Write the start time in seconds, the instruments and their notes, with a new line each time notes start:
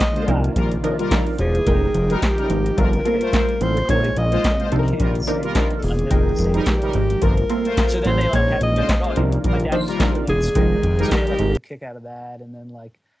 Already playing: analog synth pad G#3 A#3 C#4, alto saxophone D#5
0.00 muted clean electric guitar stroke, kick, snare, clap, closed hi-hat
0.16 analog polysynth G#3 F4 C5, muted clean electric guitar stroke, closed hi-hat
0.27 analog synth bass C2, analog synth pad C3 D#3 F4 D5, analog polysynth F3 D4 D#4 A#4, clean electric guitar D#4 F4 A#4 D5, closed hi-hat
0.44 clean electric guitar D#4 F4 A#4 D5, closed hi-hat
0.55 analog synth bass A#1, analog polysynth G3 F4 A#4, muted clean electric guitar stroke, kick, closed hi-hat
0.71 muted clean electric guitar stroke, closed hi-hat
0.83 analog polysynth F3 D4 D#4 A#4, clean electric guitar D#4 F4 A#4 D5, closed hi-hat
0.99 analog polysynth G3 F4 A#4, muted clean electric guitar stroke, closed hi-hat
1.11 analog polysynth F3 D4 D#4 A#4, kick, snare, clap, closed hi-hat
1.27 clean electric guitar D#4 F4 A#4 D5, closed hi-hat
1.39 analog synth bass E1, alto saxophone G#4, muted clean electric guitar stroke, closed hi-hat
1.55 muted clean electric guitar stroke, closed hi-hat
1.67 analog synth bass F1, analog synth pad F3 G#3 D#4 A#4 G5, analog polysynth G#3 D#4 A#4 G5, clean electric guitar G#3 D#4 G4 A#4, kick, closed hi-hat
1.94 analog synth bass F1, muted clean electric guitar stroke, closed hi-hat
2.10 analog polysynth G3 D#4 A#4, clean electric guitar G#3 D#4 G4 C5, closed hi-hat
2.17 alto saxophone F#4
2.22 alto saxophone G4, kick, snare, clap, closed hi-hat
2.38 analog polysynth G3 D#4 A#4, muted clean electric guitar stroke, closed hi-hat
2.50 analog synth bass G#1, clean electric guitar G#3 D#4 G4 A#4, closed hi-hat
2.65 clean electric guitar G#3 D#4 G4 A#4, closed hi-hat
2.77 analog synth bass G1, analog polysynth F3 A3 C4 D4 F4 A#4, analog synth pad G3 A#3 F4, alto saxophone A#4, muted clean electric guitar stroke, kick, closed hi-hat
2.93 muted clean electric guitar stroke, closed hi-hat
3.05 analog polysynth A3 C4 F4 A#4, clean electric guitar A#3 F4 A4 C5, closed hi-hat
3.21 analog polysynth A3 F4 C5, muted clean electric guitar stroke, closed hi-hat
3.33 analog polysynth A3 C4 F4 A#4, kick, snare, clap, closed hi-hat
3.49 muted clean electric guitar stroke, closed hi-hat
3.61 analog synth bass A1, clean electric guitar A#3 F4 A4 C5, alto saxophone C5, closed hi-hat
3.77 muted clean electric guitar stroke, closed hi-hat
3.89 analog synth bass A#1, analog polysynth G#3 C#4 D#4 C5, analog synth pad G#3 C#4, clean electric guitar C#4 D#4 G#4 C5, alto saxophone C#5, kick, closed hi-hat
4.05 closed hi-hat
4.17 analog synth bass A#1, alto saxophone D#5, muted clean electric guitar stroke, closed hi-hat
4.32 analog polysynth G#3 F4 C5, clean electric guitar C#4 D#4 G#4 C#5, closed hi-hat
4.44 muted clean electric guitar stroke, kick, snare, clap, closed hi-hat
4.59 analog polysynth G#3 F4 C5, muted clean electric guitar stroke, closed hi-hat
4.72 analog synth bass C2, analog synth pad C3 D#3 F4 D5, analog polysynth F3 D4 D#4 A4, clean electric guitar D#4 F4 A#4 D5, closed hi-hat
4.79 analog polysynth A#4
4.88 clean electric guitar D#4 F4 A#4 D5, closed hi-hat
5.00 analog synth bass A#1, analog polysynth G3 F4 A#4, muted clean electric guitar stroke, kick, closed hi-hat
5.15 muted clean electric guitar stroke, closed hi-hat
5.27 analog polysynth F3 D4 D#4 A#4, clean electric guitar D#4 F4 A#4 D5, closed hi-hat
5.43 analog polysynth G3 F4 A#4, muted clean electric guitar stroke, closed hi-hat
5.55 analog polysynth F3 D4 D#4 A#4, muted clean electric guitar stroke, kick, snare, clap, closed hi-hat
5.70 clean electric guitar D#4 F4 A#4 D5, closed hi-hat
5.79 alto saxophone A4, open hi-hat
5.83 analog synth bass E1, alto saxophone G#4, muted clean electric guitar stroke
5.99 muted clean electric guitar stroke, closed hi-hat
6.11 analog synth bass F1, analog synth pad F3 G#3 A#4 G5, analog polysynth G#3 D#4 A#4 G5, clean electric guitar G#3 D#4 G4 A#4, kick, closed hi-hat
6.39 analog synth bass F1, muted clean electric guitar stroke, closed hi-hat
6.54 analog polysynth G3 D#4 A#4, clean electric guitar G#3 D#4 G4 C5, closed hi-hat
6.62 alto saxophone G#4
6.66 alto saxophone G4, muted clean electric guitar stroke, kick, snare, clap, closed hi-hat
6.82 analog polysynth G3 D#4 A#4, muted clean electric guitar stroke, closed hi-hat
6.93 analog synth bass G#1, clean electric guitar G#3 D#4 G4 A#4, closed hi-hat
7.10 clean electric guitar G#3 D#4 G4 A#4, closed hi-hat
7.22 analog synth bass G1, analog polysynth F3 A3 C4 D4 F4 A#4, analog synth pad G3 A#3 F4, alto saxophone A#4, muted clean electric guitar stroke, kick, closed hi-hat
7.37 muted clean electric guitar stroke, closed hi-hat
7.49 analog polysynth A3 C4 F4 A#4, clean electric guitar A#3 F4 A4 C5, closed hi-hat
7.65 analog polysynth A3 F4 C5, muted clean electric guitar stroke, closed hi-hat
7.77 analog polysynth A3 C4 F4 A#4, kick, snare, clap, closed hi-hat
7.93 muted clean electric guitar stroke, closed hi-hat
8.04 analog synth bass A1, clean electric guitar A#3 F4 A4 C5, alto saxophone C5, closed hi-hat
8.21 muted clean electric guitar stroke, closed hi-hat
8.33 analog synth bass A#1, analog synth pad G#3 C#4, analog polysynth G#3 C#4 D#4 C5, clean electric guitar C#4 D#4 G#4 C5, alto saxophone C#5, kick, closed hi-hat
8.61 analog synth bass A#1, alto saxophone D#5, muted clean electric guitar stroke, closed hi-hat
8.76 analog polysynth G#3 F4 C5, clean electric guitar C#4 D#4 G#4 C#5, closed hi-hat
8.88 muted clean electric guitar stroke, kick, snare, clap, closed hi-hat
9.04 analog polysynth G#3 F4 C5, muted clean electric guitar stroke, closed hi-hat
9.16 analog synth bass C2, analog synth pad C3 D#3 F4 D5, analog polysynth F3 D4 D#4 A#4, clean electric guitar D#4 F4 A#4 D5, closed hi-hat
9.32 clean electric guitar D#4 F4 A#4 D5, closed hi-hat
9.44 analog synth bass A#1, analog polysynth G3 F4 A#4, muted clean electric guitar stroke, kick, closed hi-hat
9.60 muted clean electric guitar stroke, closed hi-hat
9.72 analog polysynth F3 D4 D#4 C5, clean electric guitar D#4 F4 A#4 D5, closed hi-hat
9.88 analog polysynth G3 F4 A#4, muted clean electric guitar stroke, closed hi-hat
10.00 analog polysynth F3 D4 D#4 A#4, kick, snare, clap, closed hi-hat
10.15 clean electric guitar D#4 F4 A#4 D5, closed hi-hat
10.27 analog synth bass E1, alto saxophone G#4, muted clean electric guitar stroke, closed hi-hat
10.44 muted clean electric guitar stroke, closed hi-hat
10.55 analog synth bass F1, analog synth pad F3 G#3 A#4 G5, analog polysynth G#3 D#4 A#4 G5, clean electric guitar G#3 D#4 G4 A#4, kick, closed hi-hat
10.83 analog synth bass F1, muted clean electric guitar stroke, closed hi-hat
10.99 analog polysynth G3 D#4 A#4, clean electric guitar G#3 D#4 G4 C5, closed hi-hat
11.11 alto saxophone G4, kick, snare, clap, closed hi-hat
11.27 analog polysynth G3 D#4 A#4, muted clean electric guitar stroke, closed hi-hat
11.39 analog synth bass G#1, clean electric guitar G#3 D#4 G4 A#4, closed hi-hat